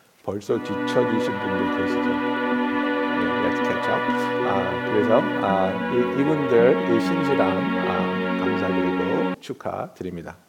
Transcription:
0.49 B2 B3 D4 B4
0.65 D4
0.80 D4
0.96 B4
1.12 B3
1.28 B4
1.59 B3
1.90 F#4
2.05 B3
2.36 F#4
2.52 B3
2.68 D4
2.83 B4
2.99 B3
3.14 D4
3.30 D4
3.46 B4
3.61 B3
3.77 B4
4.08 B3
4.40 F#4
4.55 B3
4.86 F#4
5.02 B3
5.18 D4
5.33 B4
5.49 F#2 F#3 C#4
5.65 A#3
5.80 A#3
5.96 F#4
6.11 F#3 A#4
6.27 F#4
6.58 F#3
6.90 C#4
7.05 F#3
7.37 C#4
7.52 F#3
7.68 A#3
7.83 F#4
7.99 F#3
8.15 A#3
8.30 A#3
8.46 F#4
8.62 F#3
8.77 F#4
9.09 F#3

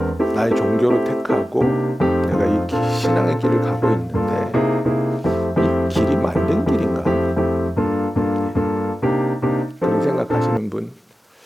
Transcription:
0.19 A3 C4 E4 G4
0.51 A3 C4 E4 G4
0.89 A3 C4 E4 G4
1.29 A3 C4 E4 G4
1.60 C3 A#3 D4 D#4 G4
2.00 F2 A3 C4 D#4 G4
2.32 F2 A3 C4 D#4 F4
2.72 A#2 C4 D4 F4 A4
3.03 A#2 C4 D4 F4 A4
3.43 A#2 C4 D4 F4 A4
3.82 A#2 C4 D4 F4 A4
4.14 G2 A#3 D4 F4 A4
4.54 C3 A#3 D#4 E4 G#4
4.85 C3 A#3 D#4 E4 G#4
5.24 F2 A3 C4 E4 G4
5.56 F2 A3 C4 E4 G4
5.96 F2 A3 C4 E4 G4
6.35 F2 A3 C4 E4 G4
6.66 F2 A3 C4 E4 G4
7.05 F2 A3 C4 E4 G4
7.36 F2 A3 C4 E4 G4
7.77 G2 A#3 D4 F4 A4
8.16 G2 A#3 D4 F4 A4
8.55 G2 A#3 D4 F4 A4
9.02 C3 A#3 D4 D#4 G4
9.42 C3 A#3 D4 D#4 G4
9.81 F3 C4 D4 D#4 G4 A4
10.30 A#2 C4 D4 F4 A4

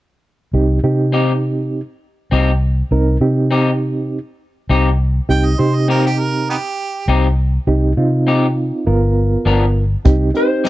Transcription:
0.53 C2 C4 D#4 G4
0.84 C3 C4 D#4 G4
1.12 C4 D#4 G4
2.31 C2 C4 D#4 G4
2.91 C2 C4 D#4 A#4
3.20 C3 C4 D#4 G4
3.51 C4 D#4 G4
4.69 C2 C4 D#4 G4
5.29 C2 C4 D#4 G4 G5
5.45 D#5
5.59 C3 C4 D#4 G4 C5
5.75 D#5
5.88 C4 D#4 G4 A#4
6.07 G4
6.19 A#4
6.50 B3 D#4 G4
7.08 C2 C4 D#4 G4
7.67 C2 C4 D#4 G4
7.97 C3 C4 D#4 F4
8.27 C4 D#4 G4
8.87 G1 B3 F4 A#4
9.45 G1 F3 B3 D4 A#4
10.05 C2 C4 D#4 G4, kick, closed hi-hat
10.34 C4 D#4 G4 C5, closed hi-hat
10.64 G3 C4 D#4 G4, closed hi-hat

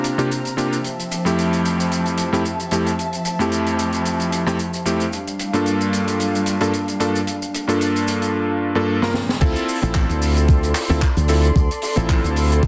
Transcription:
Already playing: C3 A#3 C4 D4 F4 G4 A#5 F6
0.04 closed hi-hat, shaker
0.18 C3 A#3 D4 F4 G4, closed hi-hat, shaker
0.31 closed hi-hat, shaker
0.45 closed hi-hat, shaker
0.57 C3 A#3 D4 F4 G4, closed hi-hat, shaker
0.73 closed hi-hat, shaker
0.84 F3 E5 A5, closed hi-hat, shaker
1.00 closed hi-hat, shaker
1.12 closed hi-hat, shaker
1.25 F2 A3 C4 E4 G4, closed hi-hat, shaker
1.39 closed hi-hat, shaker
1.53 closed hi-hat, shaker
1.65 closed hi-hat, shaker
1.80 closed hi-hat, shaker
1.92 closed hi-hat, shaker
2.06 closed hi-hat, shaker
2.18 closed hi-hat, shaker
2.32 F2 A3 C4 E4 G4, closed hi-hat, shaker
2.45 closed hi-hat, shaker
2.60 closed hi-hat, shaker
2.71 F2 A3 C4 E4 G4, closed hi-hat, shaker
2.87 closed hi-hat, shaker
2.99 closed hi-hat, shaker
3.13 closed hi-hat, shaker
3.25 closed hi-hat, shaker
3.39 F2 A3 C4 E4 G4, closed hi-hat, shaker
3.52 closed hi-hat, shaker
3.67 closed hi-hat, shaker
3.79 closed hi-hat, shaker
3.93 closed hi-hat, shaker
4.05 closed hi-hat, shaker
4.20 closed hi-hat, shaker
4.32 closed hi-hat, shaker
4.46 F2 A3 C4 E4 G4, closed hi-hat, shaker
4.59 closed hi-hat, shaker
4.74 closed hi-hat, shaker
4.85 F2 A3 C4 E4 G4, closed hi-hat, shaker
5.00 closed hi-hat, shaker
5.13 G3 D4 F5, closed hi-hat, shaker
5.28 closed hi-hat, shaker
5.39 closed hi-hat, shaker
5.53 G2 A#3 D4 F4 A4, closed hi-hat, shaker
5.66 closed hi-hat, shaker
5.81 closed hi-hat, shaker
5.93 closed hi-hat, shaker
6.08 closed hi-hat, shaker
6.20 closed hi-hat, shaker
6.35 closed hi-hat, shaker
6.46 closed hi-hat, shaker
6.61 G2 A#3 D4 F4 A4, closed hi-hat, shaker
6.74 closed hi-hat, shaker
6.88 closed hi-hat, shaker
7.00 G2 A#3 D4 F4 A4, closed hi-hat, shaker
7.15 closed hi-hat, shaker
7.27 closed hi-hat, shaker
7.42 closed hi-hat, shaker
7.55 closed hi-hat, shaker
7.67 G2 A#3 D4 F4 A4, closed hi-hat, shaker
7.81 closed hi-hat, shaker
7.96 closed hi-hat, shaker
8.08 closed hi-hat, shaker
8.22 closed hi-hat, shaker
8.75 G2 A#3 D4 F4 A4
9.02 G2 A#3 D4 F4 A#4, snare
9.14 snare
9.29 snare
9.41 D2 C4 E4 F4 A4 D5 C6, kick, closed hi-hat, crash, shaker
9.56 closed hi-hat, shaker
9.68 open hi-hat, shaker
9.82 A1 C4 E4 F4 A4, closed hi-hat, shaker
9.94 kick, clap, closed hi-hat, shaker
10.09 D2, closed hi-hat, shaker
10.22 open hi-hat, shaker
10.37 closed hi-hat, shaker
10.48 kick, closed hi-hat, shaker
10.63 closed hi-hat, shaker
10.75 clap, open hi-hat, shaker
10.89 D2 C4 E4 F4 A4, closed hi-hat, shaker
11.02 kick, clap, closed hi-hat, shaker
11.17 D2, closed hi-hat, shaker
11.28 C4 E4 F4 A4, open hi-hat, shaker
11.44 closed hi-hat, shaker
11.56 D2, kick, closed hi-hat, shaker
11.71 closed hi-hat, shaker
11.82 open hi-hat, shaker
11.96 A1 C4 E4 F4 A4, closed hi-hat, shaker
12.09 kick, clap, closed hi-hat, shaker
12.24 D2, closed hi-hat, shaker
12.36 open hi-hat, shaker
12.52 closed hi-hat, shaker
12.63 A1, kick, closed hi-hat, shaker

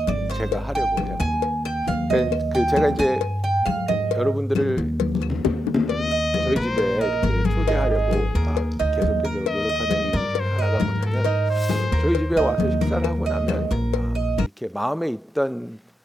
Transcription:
0.07 G#1 D5, cowbell, high conga, claves
0.30 C5, cowbell
0.52 cowbell, high conga
0.75 G5, high conga
0.97 cowbell, high conga, claves
1.20 D#2 G#5, cowbell, high conga
1.42 cowbell, high conga
1.65 G5, cowbell, high conga, claves
1.87 D#2 F5, cowbell, high conga
2.10 D#5, high conga
2.32 cowbell, high conga, claves
2.55 G5, high conga
2.76 cowbell, high conga, claves
2.99 G2 G#5, cowbell, high conga
3.21 cowbell, high conga
3.44 G5, high conga
3.66 G#2 F5, cowbell, high conga, claves
3.88 D#5, cowbell, high conga
4.11 cowbell, high conga
4.34 high conga
4.55 cowbell, high conga, claves
4.77 D#2, cowbell, high conga
5.00 cowbell, high conga
5.15 high conga
5.22 cowbell, claves
5.30 low conga
5.45 D#2, cowbell, high bongo, low conga
5.67 low bongo
5.74 low conga
5.89 D#5, cowbell, high conga
6.11 D#5, high conga
6.34 cowbell, high conga
6.56 A#1 A#4 C5, cowbell, high conga
6.78 cowbell, high conga
7.00 A#4 D#5, high conga
7.22 G#1 A#4, cowbell, high conga
7.44 G#4, cowbell, high conga
7.67 D#4, cowbell, high conga
7.89 G#4, high conga
8.11 G#4, cowbell, high conga
8.34 D#2 A#4, cowbell, high conga
8.57 cowbell, high conga
8.79 D2 D#4, cowbell, high conga
9.01 D#2, cowbell, high conga
9.25 A#4
9.46 D#5, cowbell, high conga
9.68 D#5, high conga
9.91 cowbell, high conga
10.13 G2 A#4, cowbell, high conga
10.17 D5
10.35 cowbell, high conga
10.40 C5
10.57 D#5, high conga
10.62 A#4
10.80 G#2 A#4, cowbell, high conga
11.03 A#4, cowbell
11.25 D#4, cowbell, high conga
11.47 C5, high conga
11.69 G#4, cowbell, high conga
11.91 D#2 A#4, cowbell, high conga
12.14 cowbell, high conga
12.36 D2 D#4, cowbell, high conga
12.58 D#2, cowbell, high conga
12.81 A#4, high conga
13.04 cowbell, high conga, claves
13.26 D#5, high conga
13.48 cowbell, high conga, claves
13.71 A#1 A#4, cowbell, high conga
13.93 cowbell, high conga
14.15 D#5, high conga
14.38 G#1 A#4, cowbell, high conga, claves

